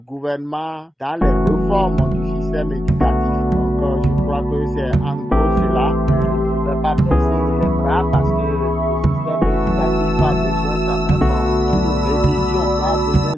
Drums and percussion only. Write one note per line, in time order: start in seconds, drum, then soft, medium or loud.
1.47 high conga medium
1.98 low conga medium
2.11 high conga medium
2.88 high conga medium
2.88 low conga medium
3.52 high conga medium
4.04 low conga medium
4.18 high conga medium
4.93 high conga medium
4.93 low conga medium
5.57 high conga medium
6.08 low conga medium
6.22 high conga medium
6.98 high conga medium
6.98 low conga medium
7.63 high conga medium
8.13 low conga medium
8.27 high conga medium
9.04 high conga medium
9.04 low conga medium
9.67 high conga medium
10.19 low conga medium
10.32 high conga medium
11.09 high conga medium
11.09 low conga medium
11.73 high conga medium
12.24 low conga medium
12.38 high conga medium
13.14 high conga medium
13.14 low conga medium